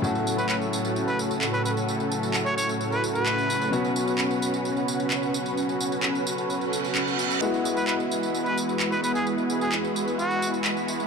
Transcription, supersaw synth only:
\new Staff \with { instrumentName = "Supersaw synth" } { \time 4/4 \key e \major \tempo 4 = 130 <a, cis' fis' a'>1~ | <a, cis' fis' a'>1 | <cis' fis' b'>1~ | <cis' fis' b'>1 |
<gis b e' fis' b'>1~ | <gis b e' fis' b'>1 | }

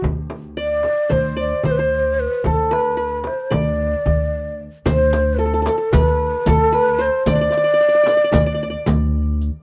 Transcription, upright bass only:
\new Staff \with { instrumentName = "Upright bass" } { \clef bass \time 9/8 \tempo 4. = 75 d,2 d,4 d,4. | d,2 d,4 d,4. | d,2 d,4 d,4. | d,8 r4. d,4 d,4. | }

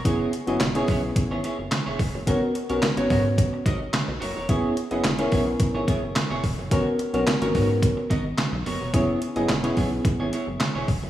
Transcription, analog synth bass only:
\new Staff \with { instrumentName = "Analog synth bass" } { \clef bass \time 4/4 \key gis \minor \tempo 4 = 108 fis,,8 r16 fis,,16 e,,8 b,,8 r16 gis,,16 r16 fis,,16 r16 e,,16 e,,16 fis,,16 | gis,,16 r8 b,,16 r16 gis,,16 gis,8. r16 gis,,8 r16 b,,16 fis,,16 e,,16 | fis,,8 r16 fis,,16 e,,8 b,,8 r16 gis,,16 r16 fis,,16 r16 e,,16 e,,16 fis,,16 | gis,,16 r8 b,,16 r16 gis,,16 gis,8. r16 gis,,8 r16 b,,16 fis,,16 e,,16 |
fis,,8 r16 fis,,16 e,,8 b,,8 r16 gis,,16 r16 fis,,16 r16 e,,16 e,,16 fis,,16 | }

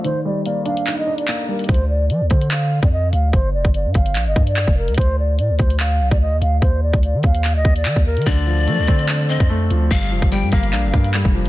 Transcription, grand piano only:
\new Staff \with { instrumentName = "Grand piano" } { \time 4/4 \key d \phrygian \tempo 4 = 146 ees8 g8 bes8 d'8 ees'8 d'8 bes8 g8 | r1 | r1 | r1 |
r1 | d8 f8 a8 c'8 d'8 c'8 a8 f8 | g,8 f8 g8 bes8 d'8 bes8 g8 f8 | }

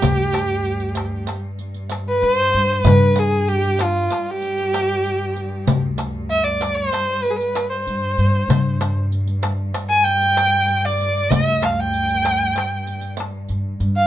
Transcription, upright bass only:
\new Staff \with { instrumentName = "Upright bass" } { \clef bass \time 9/8 \tempo 4. = 64 d,2 r4. g,8 g,8 | g,2 r2 r8 | d,2 r4. g,8 g,8 | g,2 r2 r8 |
d,2 r4. g,8 g,8 | }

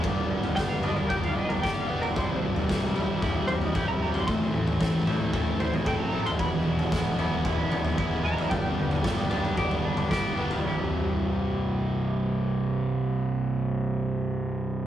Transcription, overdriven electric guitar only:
\new Staff \with { instrumentName = "Overdriven electric guitar" } { \time 4/4 \key c \major \tempo 4 = 113 <g, d g b d' g'>4 <g b d' g'>8 <g b d' g'>8 <g, d g b d' g'>4 <g b d' g'>8 <g b d' g'>8 | <c, g, c g e'>4 <g, c g e'>8 <c g e'>8 <c, g, c g e'>4 <g, c g e'>8 <c g e'>8 | <a, e a c' e' a'>4 <a c' e' a'>8 <a c' e' a'>8 <a, e a c' e' a'>4 <a c' e' a'>8 <a c' e' a'>8 | <e, b, e gis b e'>4 <e gis b e'>8 <e gis b e'>8 <e, b, e gis b e'>4 <e gis b e'>8 <e gis b e'>8 |
<g, d g b d' g'>4 <g b d' g'>8 <g b d' g'>8 <g, d g b d' g'>4 <g b d' g'>8 <g b d' g'>8 | <c, g, c>1~ | <c, g, c>1 | }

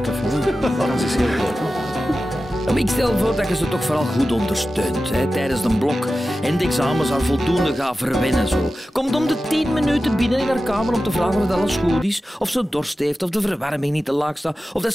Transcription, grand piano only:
\new Staff \with { instrumentName = "Grand piano" } { \time 4/4 \key g \major \tempo 4 = 160 <b, b b'>8 <d d' g'>4 <b, b b'>4 <b, b b'>4 <fis fis' a'>8~ | <fis fis' a'>8 <fis fis' a'>8 <c c' c''>8 <fis fis' a'>4 <fis fis' a'>4 <b, b b'>8 | <b, b b'>8 <d d' g'>4 <b, b b'>4 <b, b b'>4 <fis fis' a'>8~ | <fis fis' a'>8 <fis fis' a'>8 <c c' c''>8 <fis fis' a'>4 <fis fis' a'>4 <b, b b'>8 |
<b, b b'>8 <d d' g'>4 <b, b b'>4 <b, b b'>4 <fis fis' a'>8 | <c' d' fis'>8 r4 <c' d' fis'>8 <c' d' fis'>8 <c' d' fis'>8 r4 | <b, b b'>8 <d d' g'>4 <b, b b'>4 <b, b b'>4 <fis fis' a'>8~ | <fis fis' a'>8 <fis fis' a'>8 <c c' c''>8 <fis fis' a'>4 <fis fis' a'>4 <b, b b'>8 | }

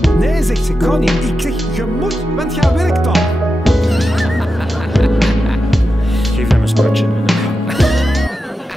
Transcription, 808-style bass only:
\new Staff \with { instrumentName = "808-style bass" } { \clef bass \time 4/4 \key a \lydian \tempo 4 = 58 e,,4.~ e,,16 dis,,8. e,4 e,8~ | e,8. a,,8. a,,8. a,4~ a,16 cis,8 | }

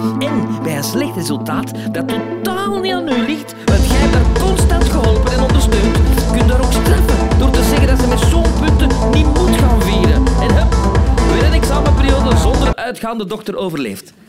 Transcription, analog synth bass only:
\new Staff \with { instrumentName = "Analog synth bass" } { \clef bass \time 4/4 \key a \minor \tempo 4 = 132 r1 | r1 | r8 a,,8 r8 a,,8 r8 b,,8 r8 a,,8 | r8 a,,8 r8 a,,8 r8 a,,8 r8 b,,8 |
r8 a,,8 r8 a,,8 r8 b,,8 r8 a,,8 | r8 a,,8 r8 a,,8 r8 a,,8 r8 b,,8 | r8 a,,8 r8 a,,8 r8 b,,8 r8 a,,8 | }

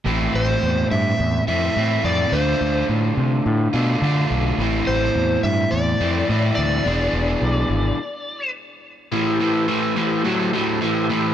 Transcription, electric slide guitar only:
\new Staff \with { instrumentName = "Electric slide guitar" } { \time 4/4 \key a \minor \tempo 4 = 106 r8 c''4 e''4 e''4 d''8 | c''4 r2. | r8 c''4 e''8 d''4. d''8~ | d''2. r4 |
r1 | }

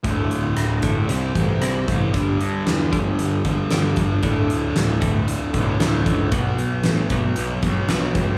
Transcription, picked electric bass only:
\new Staff \with { instrumentName = "Picked electric bass" } { \clef bass \time 4/4 \key d \major \tempo 4 = 115 d,,8 d,,8 d,,8 d,,8 c,8 a,,8 c,8 a,,8 | g,,8 g,8 e,8 g,,8 g,,8 g,,8 g,,8 g,,8 | d,,8 d,,8 d,,8 d,,8 d,,8 b,,8 d,,8 cis,8 | b,,8 b,,8 a,,8 b,,8 b,,8 b,,8 b,,8 cis,8 | }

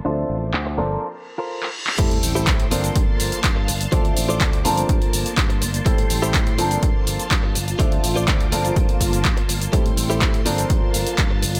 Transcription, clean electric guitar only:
\new Staff \with { instrumentName = "Clean electric guitar" } { \time 4/4 \key g \dorian \tempo 4 = 124 <d' f' c''>8 r4 <f' a' bes' c''>8 r8. <f' a' bes' c''>8. r8 | <e' g' a' c''>16 r8 <e' g' a' c''>8. <f' a' bes' c''>4. r4 | <f' a' c'' d''>16 r8 <f' a' c'' d''>8. <f' a' bes' c''>4. r4 | <e' g' a' c''>16 r8 <e' g' a' c''>8. <f' a' bes' c''>4. r4 |
<f' a' c'' d''>16 r8 <f' a' c'' d''>8. <f' a' bes' c''>4. r4 | <e' g' a' c''>16 r8 <e' g' a' c''>8. <f' a' bes' c''>4. r4 | }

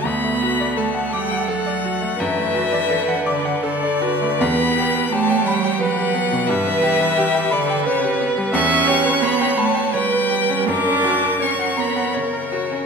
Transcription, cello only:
\new Staff \with { instrumentName = "Cello" } { \clef bass \time 3/4 \key d \major \tempo 4 = 85 b4 a8 g8 fis4 | e4. d8 d4 | b4 a8 g8 fis4 | e4. d8 cis8 r8 |
\key fis \phrygian cis'4 b8 a8 g4 | d'4 cis'8 b8 cis4 | }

